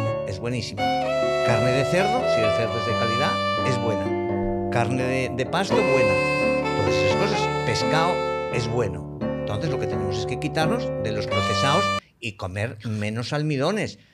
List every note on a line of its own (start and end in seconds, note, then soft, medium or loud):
0.06 0.76 D2 medium
0.78 1.45 D2 medium
0.78 2.87 C4 medium
0.78 1.01 F#5 medium
1.03 1.93 E5 loud
1.22 2.86 F#4 medium
1.47 2.16 D2 medium
1.98 2.19 F#5 medium
2.17 2.62 E2 medium
2.21 2.45 E5 medium
2.43 2.66 D5 medium
2.63 2.88 F#2 medium
2.70 4.04 D5 loud
2.88 3.56 G2 medium
3.57 4.28 G2 medium
3.57 5.71 D4 medium
4.06 5.68 F4 medium
4.29 4.99 G2 medium
5.00 5.45 F2 medium
5.46 5.69 E2 medium
5.69 6.40 D2 medium
5.69 11.32 D3 medium
5.69 11.32 F#3 medium
5.69 6.41 C4 medium
5.69 6.86 F#4 medium
5.69 6.61 C5 loud
6.41 7.10 D2 medium
6.41 7.80 C4 medium
6.64 6.88 A4 medium
6.86 8.49 F#4 medium
6.86 7.13 C5 medium
7.10 7.79 D2 medium
7.10 7.32 A4 loud
7.33 8.70 A4 medium
7.81 8.50 D2 medium
7.81 8.48 C4 medium
8.52 9.20 D2 medium
9.21 9.90 D2 medium
9.21 10.60 C4 medium
9.67 11.29 F#4 medium
9.91 10.59 D2 medium
10.61 11.31 D2 medium
10.61 11.29 C4 medium
11.31 11.99 G2 medium
11.31 11.99 D5 loud